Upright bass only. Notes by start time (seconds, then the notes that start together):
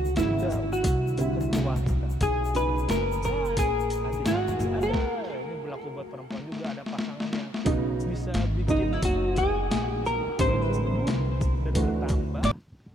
Already playing: C#2
0.16 G#1
0.84 C2
1.53 C2
2.21 B1
2.88 F#1
3.57 A#1
4.25 G#1
4.59 F#1
7.66 B1
8.34 G#1
9.03 F#1
9.71 A#1
10.27 muted upright bass stroke
10.39 A1
11.07 C2
11.75 D2
12.43 G#1